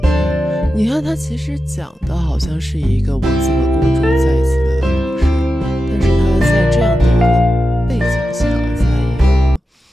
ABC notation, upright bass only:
X:1
M:4/4
L:1/16
Q:1/4=75
K:Cmix
V:1 name="Upright bass" clef=bass
D,,3 D,,6 z C,,2 D,,2 G,,,2 | C,,3 C,,6 z D,,2 C,,2 F,,,2 | B,,,3 B,,,6 z A,,,2 B,,,2 C,,2 |]